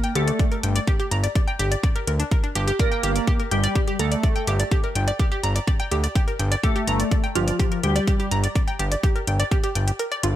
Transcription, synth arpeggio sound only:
0.04 G5
0.15 G4
0.28 D5
0.39 D5
0.52 A#4
0.63 G5
0.76 D5
0.87 G4
1.00 G4
1.11 A#5
1.24 D5
1.35 D5
1.48 G5
1.59 G4
1.72 D5
1.83 D5
1.96 A#4
2.07 A#4
2.20 D4
2.31 A#4
2.44 D4
2.55 G4
2.68 G4
2.79 D5
2.92 G5
3.03 G4
3.16 D5
3.27 G4
3.40 A#4
3.51 G5
3.64 D5
3.75 G4
3.88 G4
3.99 A#5
4.12 D5
4.23 D5
4.36 G5
4.47 G4
4.60 D5
4.71 G4
4.84 A#4
4.96 G5
5.08 D5
5.19 G4
5.32 G4
5.44 A#5
5.56 D5
5.67 D5
5.80 G5
5.91 G4
6.04 D5
6.15 G4
6.28 A#4
6.39 G5
6.52 D5
6.63 G4
6.76 G4
6.87 A#5
7.00 D5
7.11 D5
7.24 G5
7.35 G4
7.48 D5
7.59 G4
7.72 A#4
7.83 G5
7.96 D5
8.07 G4
8.20 G4
8.31 A#5
8.44 D5
8.55 D5
8.68 G5
8.79 G4
8.92 D5
9.03 G4
9.16 A#4
9.27 G5
9.40 D5
9.51 G4
9.64 G4
9.75 G5
9.88 G4
9.99 A#4
10.12 D5
10.23 F4

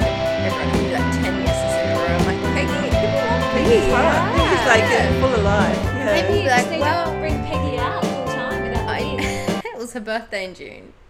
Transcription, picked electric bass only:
0.01 C2
0.38 G2
0.62 E2
0.99 E2
1.23 C2
1.47 C2
1.84 G2
2.08 E2
2.43 E2
2.68 B1
2.92 A1
3.29 E2
3.53 D2
3.89 D2
4.13 A1
4.38 C2
4.75 G2
4.99 E2
5.36 E2
5.60 D2
5.83 G1
6.09 C2
6.21 G2
6.81 G2
7.05 C2
7.29 D2
7.54 F2
7.66 D3
8.26 D3
8.51 C2
8.75 G1
8.99 C2
9.12 G2

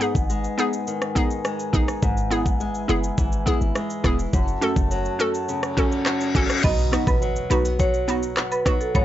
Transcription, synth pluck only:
0.00 B3 D#4 G#4
0.58 B3 D#4 G#4
1.15 B3 D#4 G#4
1.73 B3 D#4 G#4
2.31 B3 E4 G#4
2.88 B3 E4 G#4
3.46 B3 E4 G#4
4.04 B3 E4 G#4
4.61 C#4 F#4 A4
5.19 C#4 F#4 A4
5.77 C#4 F#4 A4
6.35 C#4 F#4 A4
6.92 B3 D#4 F#4
7.50 B3 D#4 F#4
8.08 B3 D#4 F#4
8.65 B3 D#4 F#4

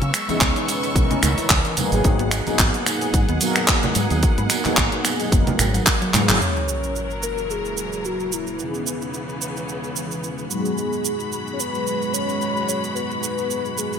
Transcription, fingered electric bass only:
0.02 C#3
0.29 muted fingered electric bass stroke
0.41 C#2
0.96 B1
1.23 C#2
1.50 C#2
1.78 muted fingered electric bass stroke
1.92 G#1
2.05 G#1
2.47 muted fingered electric bass stroke
2.59 G#1
3.14 G#2
3.29 D#2
3.96 G#2
4.11 D#2
4.23 muted fingered electric bass stroke
4.38 G#2
4.65 muted fingered electric bass stroke
4.77 G#1
5.32 F#1
5.59 G#1
6.14 G#2
6.29 G#1

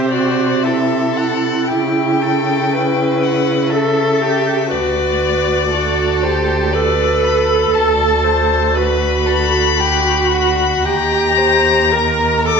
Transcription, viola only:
Already playing: G4
0.12 F#4
0.64 E4
2.73 E4
3.72 A4
4.22 G4
4.72 F#4
5.74 F#4
6.24 G4
6.74 A4
8.77 F#4
9.81 F#4
10.85 G4
11.92 A#4
12.45 A4

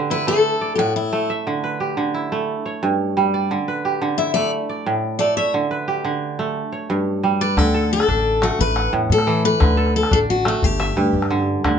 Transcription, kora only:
Already playing: D3 A3 G4 B4 D5
0.10 E4
0.27 A3
0.61 D5
0.78 A2
1.13 A3
1.30 E5
1.47 D3
1.64 B4
1.80 G4
1.97 D3
2.14 E4
2.32 A3
2.66 C#5
2.83 G2
3.17 G3
3.34 D5
3.51 D3
3.68 B4
3.85 G4
4.02 D3
4.19 E4
4.35 A3
4.69 D5
4.86 A2
5.20 A3
5.37 E5
5.54 D3
5.71 B4
5.88 G4
6.05 D3
6.39 A3
6.72 C#5
6.90 G2
7.23 G3
7.41 D5
7.57 D3
7.74 A4
8.08 D4
8.42 A3
8.76 F#5
8.93 A2
9.27 E3
9.60 D3
9.77 A4
10.11 D4
10.46 A3
10.80 E5
10.97 G2
11.30 D3
11.65 D3

